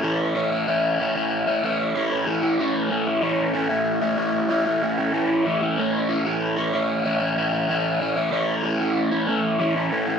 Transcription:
X:1
M:4/4
L:1/16
Q:1/4=94
K:A
V:1 name="Overdriven electric guitar"
[A,,E,A,CE]2 [E,A,CE] [A,CE] [A,,E,A,CE]2 [E,A,CE] [A,CE]2 [A,CE] [E,A,CE]2 [A,,E,A,CE] [A,CE] [E,A,CE] [A,CE] | [A,,E,A,CE]2 [E,A,CE] [A,CE] [A,,E,A,CE]2 [E,A,CE] [A,CE]2 [A,CE] [E,A,CE]2 [A,,E,A,CE] [A,CE] [E,A,CE] [A,CE] | [A,,E,A,CE]2 [E,A,CE] [A,CE] [A,,E,A,CE]2 [E,A,CE] [A,CE]2 [A,CE] [E,A,CE]2 [A,,E,A,CE] [A,CE] [E,A,CE] [A,CE] | [A,,E,A,CE]2 [E,A,CE] [A,CE] [A,,E,A,CE]2 [E,A,CE] [A,CE]2 [A,CE] [E,A,CE]2 [A,,E,A,CE] [A,CE] [E,A,CE] [A,CE] |]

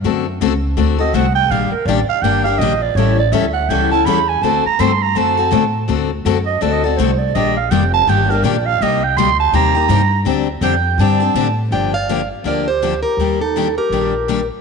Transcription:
X:1
M:4/4
L:1/16
Q:"Swing" 1/4=164
K:Dphr
V:1 name="Clarinet"
z8 z2 e2 ^f2 g2 | f2 B2 d2 f2 g2 f2 e2 d2 | ^c2 d2 =e2 ^f2 g2 a2 =b2 _a2 | a2 b2 c'2 b2 a8 |
z6 e2 (3d2 e2 d2 c2 d2 | e2 f2 g2 a2 g2 B2 d2 f2 | e2 g2 c'2 a2 b8 | z4 g4 a6 z2 |
d2 d4 z2 B2 G4 G2- | G2 E4 G8 z2 |]
V:2 name="Steel-string acoustic guitar"
z16 | z16 | z16 | z16 |
z16 | z16 | z16 | z16 |
g2 f4 z2 d2 c4 B2- | B2 A4 B8 z2 |]
V:3 name="Steel-string acoustic guitar"
[D,A,C^FA]2 z2 [D,A,CFA] z3 [D,A,CFA]2 [CFA]2 [D,A,CFA] z3 | [E,G,B,DG]2 z2 [E,G,B,DG] z3 [E,G,B,DG]2 [B,DG]2 [E,G,B,DG] z3 | [=E,G,^C=EA]2 z2 [E,G,CEA] z3 [E,G,CEA]2 [CEA]2 [E,G,CEA] z3 | [D,A,C^FA]2 z2 [D,A,CFA] z3 [D,A,CFA]2 [CFA]2 [D,A,CFA] z3 |
[D,A,C^FA]2 z2 [D,A,CFA] z3 [D,A,CFA]2 [CFA]2 [D,A,CFA] z3 | [E,G,B,DG]2 z2 [E,G,B,DG] z3 [E,G,B,DG]2 [B,DG]2 [E,G,B,DG] z3 | [C,G,B,EG]2 z2 [C,G,B,EG] z3 [C,G,B,EG]2 [B,EG]2 [C,G,B,EG] z3 | [D,G,CDG]2 z2 [D,G,CDG] z3 [D,G,CDG]2 [CDG]2 [D,G,CDG] z3 |
[D,F,B,DG]2 z2 [D,F,B,DG] z3 [D,F,B,DG]2 z2 [D,F,B,DG] z3 | [E,G,B,DG]2 z2 [E,G,B,DG] z3 [E,G,B,DG]2 z2 [E,G,B,DG] z3 |]
V:4 name="Upright bass" clef=bass
^F,,4 ^C,,4 D,,4 =C,,4 | B,,,2 z2 A,,,2 z2 G,,,4 B,,,4 | A,,,4 D,,4 ^C,,4 =E,,4 | D,,2 z2 G,,4 ^F,,4 A,,4 |
D,,4 ^F,,4 D,,4 C,,4 | B,,,4 F,,,4 G,,,4 B,,,4 | C,,4 D,,4 E,,4 G,,4 | D,,4 F,,4 G,,4 A,,4 |
G,,,8 D,,8 | E,,8 B,,,8 |]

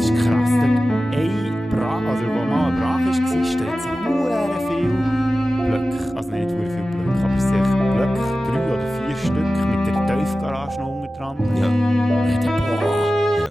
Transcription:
X:1
M:3/4
L:1/8
Q:1/4=82
K:A
V:1 name="Grand piano"
(3A,, E, C (3A, E, A, (3E, A, C | [K:F] F,,2 [FAf]2 [FAf]2 | A,,,2 [Fcf]2 [Fcf]2 | C,,2 [Gce]2 [Gce]2 |
E,,2 [cg]2 [cg]2 | [K:Emix] G,,2 [Bde]2 [Bde]2 |]
V:2 name="Cello"
B,2 A,2 A,2 | [K:F] C3 E D2 | C3 z F,2 | G,3 B, A,2 |
G,3 z3 | [K:Emix] B,3 E G2 |]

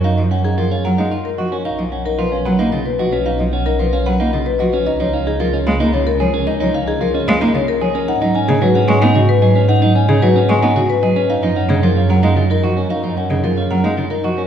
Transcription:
X:1
M:3/4
L:1/16
Q:1/4=112
K:Blyd
V:1 name="Marimba"
e d f G A e f e d A d A | e d f A B e f e d B d B | e d f A B e f e d B d B | d c e G A d e d c A c A |
d c e G A d e d c A c A | f d g G B f g f d B d B | f d g G B f g f d B d B | e d f G A e f e d A d A |
e d f G A e f e d A d A |]
V:2 name="Clean electric guitar"
D z C D E C A D E z F C | D z C D E C B D E z F C | D z C D E C B D E z F C | D D C D E C B D E z G C |
D D C D E C B D E z G C | D D C D F C c D F z G C | D D C D F C c D F z G C | D D C D E C A D E D F C |
D D C D E C A D E D F C |]
V:3 name="Cello" clef=bass
z E, z2 E, z F, G, z2 E, z | z E, z2 E, z F, A, C, z E, z | z E, z2 E, z F, A, C, z E, z | z E, z2 E, z G, A, C, z E, z |
z E, z2 E, z G, A, C, z E, z | z F, z C, F, z G, B, C, z F, z | z F, z C, F, z G, B, C, z F, z | z E, z C, E, z F, G, C, z E, z |
z E, z C, E, z F, G, C, z E, z |]
V:4 name="Double bass section" clef=bass
F,,12 | B,,,12- | B,,,12 | C,,12- |
C,,12 | G,,12- | G,,12 | F,,12- |
F,,12 |]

